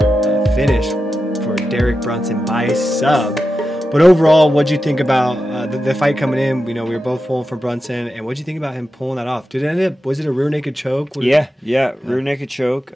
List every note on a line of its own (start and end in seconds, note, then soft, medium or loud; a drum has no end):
0.00 0.64 G#3 medium
0.00 0.64 C4 medium
0.00 0.64 D#4 medium
0.00 4.22 D#4 medium
0.00 0.64 C5 medium
0.00 2.43 D5 medium
0.00 0.64 G#5 medium
0.00 kick medium
0.23 closed hi-hat medium
0.46 kick medium
0.68 4.22 G3 medium
0.68 4.22 A#3 medium
0.68 4.22 D#4 medium
0.68 4.22 A#4 medium
0.68 1.54 A#4 medium
0.68 4.22 D5 medium
0.68 4.22 G5 medium
0.68 kick loud
0.68 closed hi-hat medium
0.90 closed hi-hat medium
1.13 closed hi-hat medium
1.35 closed hi-hat medium
1.58 finger snap loud
1.58 closed hi-hat medium
1.80 kick medium
2.02 closed hi-hat medium
2.47 7.80 C5 medium
2.47 closed hi-hat medium
2.68 2.90 C5 medium
2.68 closed hi-hat medium
2.92 closed hi-hat medium
3.14 open hi-hat soft
3.37 3.58 D5 medium
3.37 finger snap loud
3.37 closed hi-hat medium
3.59 3.80 A#4 medium
3.81 closed hi-hat medium
4.26 7.81 G#3 medium
4.26 7.81 C4 medium
4.26 11.38 D#4 medium
4.26 11.39 D#4 medium
4.26 7.81 C5 medium
4.26 5.12 C5 loud
4.26 7.81 D#5 medium
4.26 7.81 G#5 medium
6.27 6.49 D5 medium
6.94 7.16 D#5 medium
7.17 7.80 C5 medium
7.84 11.39 G3 medium
7.84 11.39 A#3 medium
7.84 11.39 A#4 medium
7.84 8.70 A#4 medium
7.84 9.62 D5 medium
7.84 11.39 D5 medium
7.84 11.39 G5 medium
9.64 11.41 C5 medium
9.85 10.07 C5 medium
10.53 10.74 D5 medium
10.75 10.96 A#4 medium